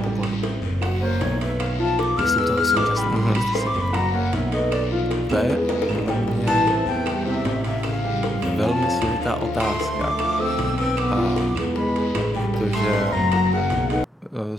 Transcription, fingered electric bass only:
\new Staff \with { instrumentName = "Fingered electric bass" } { \clef bass \time 4/4 \key a \minor \tempo 4 = 154 a,,4. fis,,4. b,,4~ | b,,4. e,4. a,,4~ | a,,4. fis,,4. b,,4~ | b,,4. e,4. a,,4~ |
a,,4. e,4. a,,4~ | a,,4. eis,4. d,4~ | d,4. d,4. b,,4~ | b,,4. e,4. a,,4~ |
a,,4. fis,,4. b,,4 | }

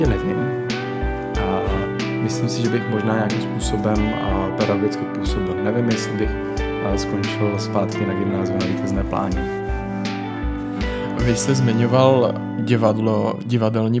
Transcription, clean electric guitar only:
\new Staff \with { instrumentName = "Clean electric guitar" } { \time 4/4 \key g \major \tempo 4 = 91 e8 d'8 b8 d'8 g'8 d'8 g'8 b8 | e8 d'8 b8 d'8 g'8 d'8 g'8 b8 | e8 d'8 a8 d'8 g'8 d'8 g'8 a8 | f8 e'8 c'8 e'8 g8 d'8 g'16 a'16 b8 |
<g b d' a'>8 <g b d' a'>2.~ <g b d' a'>8 | }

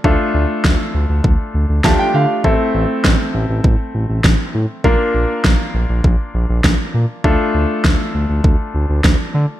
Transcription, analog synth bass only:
\new Staff \with { instrumentName = "Analog synth bass" } { \clef bass \time 4/4 \key d \minor \tempo 4 = 100 d,16 r16 d,16 r16 d,16 r16 d,16 d,16 d,16 r16 d,16 d,16 d,16 r16 d16 r16 | a,,16 r16 a,,16 r16 a,,16 r16 a,,16 a,,16 a,,16 r16 a,,16 a,,16 a,,16 r16 a,16 r16 | bes,,16 r16 bes,,16 r16 bes,,16 r16 bes,,16 bes,,16 bes,,16 r16 bes,,16 bes,,16 bes,,16 r16 bes,16 r16 | d,16 r16 d,16 r16 d,16 r16 d,16 d,16 d,16 r16 d,16 d,16 d,16 r16 d16 r16 | }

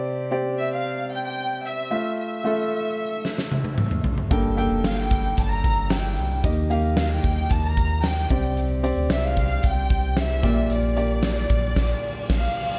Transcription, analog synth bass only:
\new Staff \with { instrumentName = "Analog synth bass" } { \clef bass \time 4/4 \key c \mixolydian \tempo 4 = 113 r1 | r1 | g,,8. f,,16 g,,4 g,,4. c,8 | ees,4. ees,8 ees,4. c,8~ |
c,8. d,16 c,4 c,4. bes,,8 | bes,,4. bes,,8 bes,,8 r8 bes,,8 r8 | }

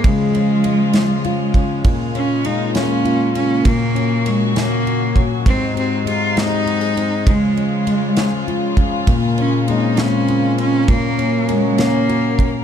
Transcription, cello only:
\new Staff \with { instrumentName = "Cello" } { \time 6/8 \key des \major \tempo 4. = 66 aes2~ aes8 r8 | r8 des'8 ees'8 des'4 des'8 | bes4 aes8 bes4 r8 | c'8 c'8 f'8 ees'4. |
aes2 r4 | r8 des'8 ees'8 des'4 des'8 | bes4 aes8 bes4 r8 | }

